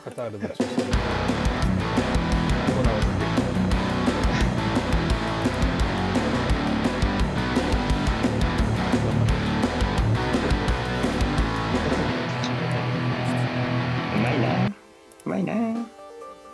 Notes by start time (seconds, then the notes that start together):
0.60 snare
0.78 snare
0.91 B0 B1 F#2 B2, kick, crash
1.11 crash
1.27 D1 D2 A2 D3, snare, crash
1.44 E1 E2 B2 E3, kick, crash
1.61 B0 B1 F#2, kick, crash
1.79 A1 A2 E3 A3, crash
1.95 B0 B1 F#2 B2, snare, crash
2.14 E1 E2 B2 E3, kick, crash
2.32 kick, crash
2.49 B0 B1 F#2 B2, kick, crash
2.67 B0 B1 F#2, snare, crash
2.84 D1 D2 A2 D3, kick, crash
3.02 B0 B1 F#2, kick, crash
3.18 A1 A2 E3 A3, crash
3.36 B0 B1 F#2, snare, crash
3.53 B0 B1 F#2, crash
3.71 B0 B1 F#2 B2, kick, crash
3.90 crash
4.06 D1 D2 A2 D3, snare, crash
4.23 E1 E2 B2 E3, kick, crash
4.41 B0 B1 F#2, kick, crash
4.56 A1 A2 E3 A3, crash
4.74 B0 B1 F#2 B2, snare, crash
4.92 E1 E2 B2 E3, kick, crash
5.10 A1 A2 E3 A3, kick, crash
5.27 crash
5.43 B0 B1 F#2 B2, snare, crash
5.61 F1 F2 C3 F3, kick, crash
5.80 F#1 F#2 C#3 F#3, kick, crash
5.97 crash
6.14 D1 D2 A2 D3, snare, crash
6.30 B0 B1 F#2 B2, snare
6.48 D1 D2 A2 D3, kick, crash
6.67 crash
6.83 E1 E2 B2 E3, snare, crash
7.01 G1 G2 D3 G3, kick, crash
7.19 D1 D2 A2, kick, crash
7.37 B1 B2 F#3 B3, crash
7.54 D1 D2 A2 D3, snare, crash
7.72 G1 G2 D3 G3, kick, crash
7.90 kick, crash
8.07 D1 D2 A2 D3, kick, crash
8.23 D1 D2 A2, snare, crash
8.40 E1 E2 B2 E3, kick, crash
8.58 D1 D2 A2, kick, crash
8.75 B0 B1 F#2 B2, crash
8.92 D1 D2 A2, snare, crash
9.09 D1 D2 A2, crash
9.26 D1 D2 A2 D3, kick, crash
9.46 crash
9.62 E1 E2 B2 E3, snare, crash
9.79 G1 G2 D3 G3, kick, crash
9.97 D1 D2 A2, kick, crash
10.15 B1 B2 F#3 B3, crash
10.32 D1 D2 A2 D3, snare, crash
10.48 G1 G2 D3 G3, kick, crash
10.67 B1 B2 F#3 B3, kick, crash
10.85 crash
11.02 D1 D2 A2 D3, snare, crash
11.21 G1 G2 D3 G3, kick, crash
11.38 A1 A2 E3 A3, kick, crash
11.56 crash
11.71 E1 E2 B2 E3, snare
11.89 D1 D2 A2 D3, snare
12.06 E2 B2 E3
12.14 E2 B2
12.22 E2 B2
12.30 E2 B2
12.36 E2 B2
12.44 E2 B2 E3
12.53 E2 B2
12.60 E2 B2 E3
12.68 E2 B2
12.76 E2 B2
12.80 E2 E3
12.84 B2
12.91 E2 B2
12.98 E2 B2
13.07 E2 B2
13.13 E2 B2 E3
13.22 E2 B2
13.30 E2 B2 E3
13.37 E2 B2
13.46 E2 B2 E3
13.54 E2 B2
13.61 E2 B2
13.69 E2 B2
13.76 E2 B2
13.81 E2 E3
13.85 E2 B2
13.91 E2 B2
13.98 E2 B2 E3
14.08 E2 B2
14.16 E2 B2 E3
14.23 E2 B2
14.31 E2 B2
14.39 E2 B2
14.46 E2 B2
14.50 E2 B2 E3
14.62 E2 B2